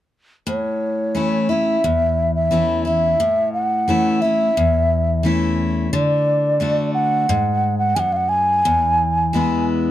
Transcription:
0.47 steel-string acoustic guitar A2, flute C#5
1.15 steel-string acoustic guitar E3 A3 C#4 E4
1.49 steel-string acoustic guitar C#4 E4, flute E5
1.84 steel-string acoustic guitar E2
2.35 flute E5
2.51 steel-string acoustic guitar E3 A3 C#4 E4
2.85 steel-string acoustic guitar C#4 E4, flute E5
3.20 steel-string acoustic guitar A2
3.53 flute F#5
3.88 steel-string acoustic guitar E3 A3 C#4 E4
4.21 steel-string acoustic guitar C#4 E4, flute E5
4.57 steel-string acoustic guitar E2
5.23 steel-string acoustic guitar E3 A3 C#4 E4
5.92 steel-string acoustic guitar D3, flute D5
6.60 steel-string acoustic guitar D3 A3 D4 F#4
6.94 flute F#5
7.29 steel-string acoustic guitar G#2
7.78 flute F#5
7.95 steel-string acoustic guitar F#2, flute F#5 G#5
8.12 flute F5 F#5
8.29 flute G#5
8.65 steel-string acoustic guitar E2
9.33 steel-string acoustic guitar E3 G#3 B3 E4

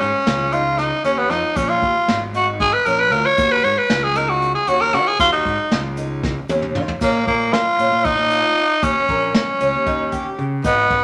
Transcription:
0.00 fingered electric bass G#2, tenor saxophone C#4, closed hi-hat, shaker
0.26 fingered electric bass C#2, twelve-string acoustic guitar F4, snare, closed hi-hat
0.53 twelve-string acoustic guitar D#4, tenor saxophone F4, closed hi-hat, shaker
0.78 tenor saxophone D#4, snare, closed hi-hat
1.04 fingered electric bass D#2, twelve-string acoustic guitar C#4, tenor saxophone C#4, snare, closed hi-hat, shaker
1.18 tenor saxophone B3
1.30 fingered electric bass F2, tenor saxophone D#4, twelve-string acoustic guitar F4, snare, closed hi-hat
1.56 fingered electric bass A#1, tenor saxophone C#4, twelve-string acoustic guitar G#4, kick, closed hi-hat, shaker
1.69 tenor saxophone F4
1.82 fingered electric bass D#2, kick, closed hi-hat
2.08 fingered electric bass G#1, twelve-string acoustic guitar F4, snare, closed hi-hat
2.34 twelve-string acoustic guitar D#4, tenor saxophone F#4, closed hi-hat, shaker
2.60 tenor saxophone G#4, kick, closed hi-hat
2.73 tenor saxophone B4
2.86 fingered electric bass A#1, twelve-string acoustic guitar C#4, tenor saxophone A#4, closed hi-hat, shaker
3.00 tenor saxophone B4
3.12 fingered electric bass D2, twelve-string acoustic guitar F4, tenor saxophone A#4, closed hi-hat
3.25 tenor saxophone C#5
3.38 fingered electric bass D#2, twelve-string acoustic guitar F#4, kick, closed hi-hat, shaker
3.52 tenor saxophone B4
3.64 fingered electric bass G#2, tenor saxophone C#5, closed hi-hat, shaker
3.78 tenor saxophone B4
3.90 fingered electric bass C#2, twelve-string acoustic guitar F4, snare, closed hi-hat
4.04 tenor saxophone G#4
4.15 twelve-string acoustic guitar D#4, tenor saxophone A#4, snare, closed hi-hat, shaker
4.29 tenor saxophone F#4
4.42 closed hi-hat
4.55 tenor saxophone G#4
4.67 fingered electric bass D#2, twelve-string acoustic guitar C#4, tenor saxophone F#4, closed hi-hat, shaker
4.81 tenor saxophone A#4
4.93 fingered electric bass D#3, twelve-string acoustic guitar F4, tenor saxophone F#4, snare, closed hi-hat
5.07 tenor saxophone G#4
5.19 fingered electric bass D#2, tenor saxophone F4, twelve-string acoustic guitar F#4, kick, closed hi-hat, shaker
5.32 tenor saxophone D#4
5.45 fingered electric bass G#2, kick, closed hi-hat
5.71 fingered electric bass C#2, twelve-string acoustic guitar F4, snare, closed hi-hat, shaker
5.97 twelve-string acoustic guitar D#4, closed hi-hat, shaker
6.23 kick, snare, shaker
6.49 fingered electric bass D#2, twelve-string acoustic guitar C#4, high tom, shaker
6.62 mid tom
6.75 fingered electric bass D#3, twelve-string acoustic guitar F4, mid tom
6.88 floor tom
7.01 fingered electric bass A#2, tenor saxophone A#3, twelve-string acoustic guitar C#4, kick, crash, shaker
7.27 fingered electric bass A#2, tenor saxophone A#3, twelve-string acoustic guitar A#3, kick, closed hi-hat
7.53 tenor saxophone F4, snare, closed hi-hat
7.79 fingered electric bass A#2, twelve-string acoustic guitar C#4, closed hi-hat, shaker
7.92 fingered electric bass A#2
8.05 tenor saxophone D#4, twelve-string acoustic guitar D#4, kick, closed hi-hat
8.18 fingered electric bass A#2
8.31 twelve-string acoustic guitar F4, closed hi-hat, shaker
8.57 closed hi-hat
8.83 fingered electric bass D#2, twelve-string acoustic guitar C#4, tenor saxophone C#4, kick, closed hi-hat, shaker
9.08 fingered electric bass A#1, twelve-string acoustic guitar A#3, kick, closed hi-hat
9.34 tenor saxophone C#4, snare, closed hi-hat
9.60 fingered electric bass C#2, twelve-string acoustic guitar C#4, closed hi-hat, shaker
9.74 fingered electric bass D#2
9.86 twelve-string acoustic guitar D#4, kick, closed hi-hat
10.12 twelve-string acoustic guitar G4, kick, closed hi-hat, shaker
10.38 fingered electric bass C#3, closed hi-hat
10.64 fingered electric bass G#1, tenor saxophone B3, twelve-string acoustic guitar D#4, kick, closed hi-hat, shaker
10.90 fingered electric bass G#1, twelve-string acoustic guitar B3, kick, closed hi-hat

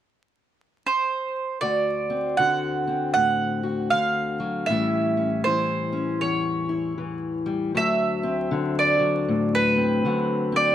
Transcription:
0.86 mandolin C5
1.61 steel-string acoustic guitar D2 F#4, mandolin D5
2.10 steel-string acoustic guitar C4
2.37 steel-string acoustic guitar D3 F#4, mandolin F#5
2.87 steel-string acoustic guitar C4
3.14 steel-string acoustic guitar A2, mandolin F#5
3.63 steel-string acoustic guitar F#4
3.90 steel-string acoustic guitar D3, mandolin F5
4.40 steel-string acoustic guitar F#3
4.66 steel-string acoustic guitar A2 E3, mandolin E5
4.70 steel-string acoustic guitar G3 C#4 E4
5.17 steel-string acoustic guitar C#4
5.44 steel-string acoustic guitar E3 E4, mandolin C5
5.92 steel-string acoustic guitar C#4
6.21 steel-string acoustic guitar E2, mandolin C#5
6.69 steel-string acoustic guitar E4
6.98 steel-string acoustic guitar E3
7.46 steel-string acoustic guitar G3
7.75 steel-string acoustic guitar D2 F#3, mandolin E5
8.23 steel-string acoustic guitar C4
8.51 steel-string acoustic guitar D3
8.79 mandolin D5
8.99 steel-string acoustic guitar F#3
9.28 steel-string acoustic guitar A2
9.55 mandolin B4
9.76 steel-string acoustic guitar C4
10.05 steel-string acoustic guitar D3 F#3
10.52 steel-string acoustic guitar C4, mandolin D5

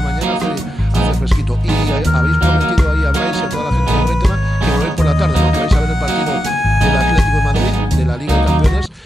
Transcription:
Already playing: fingered electric bass A#1, melodica F#5
0.21 clean electric guitar F#3 A#3 D#4, closed hi-hat
0.40 clean electric guitar F#3 A#3 D#4, cross-stick, closed hi-hat, high conga
0.57 closed hi-hat, low conga
0.78 fingered electric bass G#1
0.94 fingered electric bass A#1, clean electric guitar G#3 B3 D#4, closed hi-hat, high conga, low conga
1.13 closed hi-hat
1.31 fingered electric bass G#1, kick, cross-stick, closed hi-hat
1.68 clean electric guitar G#3 B3 D#4, open hi-hat, high conga, low conga
1.87 clean electric guitar G#3 B3 D#4, closed hi-hat, high conga
2.04 fingered electric bass D#2, melodica A#4, closed hi-hat, low conga
2.41 fingered electric bass D#2, clean electric guitar F#3 A#3 D#4, closed hi-hat
2.60 clean electric guitar F#3 A#3 D#4, closed hi-hat, high conga
2.78 fingered electric bass C#2, kick, cross-stick, closed hi-hat
3.14 clean electric guitar F#3 A#3 D#4, melodica C#5, closed hi-hat
3.33 clean electric guitar F#3 A#3 D#4, closed hi-hat, high conga
3.51 melodica B4, closed hi-hat, low conga
3.71 fingered electric bass B1
3.87 fingered electric bass A#1, clean electric guitar G#3 B3 D#4, closed hi-hat, high conga, low conga
4.07 closed hi-hat
4.25 fingered electric bass G#1, melodica C#5, kick, cross-stick, closed hi-hat
4.61 fingered electric bass A#1, clean electric guitar G#3 B3 D#4, open hi-hat, high conga, low conga
4.80 clean electric guitar G#3 B3 D#4, closed hi-hat, high conga
4.98 fingered electric bass D#2, melodica D#5, closed hi-hat, low conga
5.34 fingered electric bass D#2, clean electric guitar F#3 A#3 D#4, closed hi-hat
5.53 clean electric guitar F#3 A#3 D#4, closed hi-hat, high conga
5.71 fingered electric bass A#1, melodica F#5, kick, cross-stick, closed hi-hat
6.08 clean electric guitar F#3 A#3 D#4, closed hi-hat, high conga
6.26 clean electric guitar F#3 A#3 D#4, closed hi-hat, high conga
6.45 melodica G#5, closed hi-hat, low conga
6.64 fingered electric bass G#1
6.81 fingered electric bass A#1, clean electric guitar G#3 B3 D#4, closed hi-hat, high conga, low conga
7.00 clean electric guitar G#3 B3 D#4, closed hi-hat
7.18 fingered electric bass G#1, kick, cross-stick, closed hi-hat
7.54 clean electric guitar G#3 B3 D#4, open hi-hat, high conga, low conga
7.73 clean electric guitar G#3 B3 D#4, closed hi-hat, high conga
7.91 fingered electric bass D#2, closed hi-hat, low conga
8.27 fingered electric bass C#2, clean electric guitar F#3 A#3 D#4, melodica D#4, closed hi-hat
8.46 fingered electric bass D#2, clean electric guitar F#3 A#3 D#4, closed hi-hat, high conga
8.64 fingered electric bass C#2, melodica F#4, kick, cross-stick, closed hi-hat

